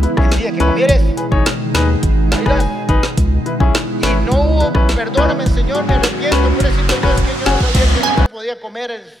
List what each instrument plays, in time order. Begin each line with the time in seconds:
Already playing: ambient pad C#3 E3 G#3 B3 E4
0.03 grand piano E4 B4, closed hi-hat
0.17 sub bass B1, grand piano C#4 E4 G#4, kick, cross-stick
0.32 snare, closed hi-hat
0.60 sub bass C#2, grand piano C#4 E4 B4, closed hi-hat
0.89 sub bass G#1, ambient pad B2 D#3 D#4 G#4, kick, closed hi-hat
1.17 grand piano G#4 B4, closed hi-hat
1.31 sub bass G#1, grand piano D#4 G#4 C#5, kick
1.46 cross-stick, snare, closed hi-hat
1.74 sub bass D#2, grand piano D#4 G#4 B4, cross-stick, snare, closed hi-hat
2.03 sub bass G#1, kick, closed hi-hat
2.31 grand piano G#4 B4, cross-stick, snare, closed hi-hat
2.46 sub bass F#1, grand piano D#4 G#4 B4, kick, cross-stick
2.60 grand piano G#5, closed hi-hat
2.89 sub bass G#1, grand piano D#4 G#4 B4, kick, closed hi-hat
3.03 snare
3.17 sub bass C#2, ambient pad C#3 E3 B3 E4, kick, closed hi-hat, riser
3.46 grand piano E4 B4, closed hi-hat
3.60 sub bass B1, grand piano C#4 E4 G#4, kick
3.75 cross-stick, snare, closed hi-hat
4.03 sub bass G#1, grand piano C#4 E4 B4, cross-stick, snare, closed hi-hat
4.32 sub bass C#2, kick, closed hi-hat
4.60 grand piano E4 B4, closed hi-hat
4.75 sub bass B1, grand piano C#4 E4 B4, kick, cross-stick
4.89 snare, closed hi-hat
5.17 sub bass C#2, grand piano C#4 E4 B4, closed hi-hat
5.46 sub bass F#1, ambient pad G#2 F#3 C#4 F#4, kick, closed hi-hat
5.75 grand piano F#4 G#4, closed hi-hat
5.89 sub bass F#1, grand piano C#4 F#4 G#4, kick
6.03 cross-stick, snare, closed hi-hat
6.31 sub bass C#2, grand piano C#4 F#4 B4, cross-stick, snare, closed hi-hat
6.60 sub bass F#1, kick, closed hi-hat
6.89 grand piano F#4 B4, cross-stick, snare, closed hi-hat
7.03 sub bass E1, grand piano C#4 F#4 B4, kick, cross-stick
7.17 kick, closed hi-hat
7.46 sub bass F#1, grand piano C#4 F#4 G#4, snare, closed hi-hat
7.60 kick
7.75 sub bass C#2, kick, closed hi-hat, crash, downlifter
8.03 grand piano G#4 B4, synth pluck G#5, closed hi-hat
8.17 sub bass B1, grand piano C#4 E4 G#4 B4, kick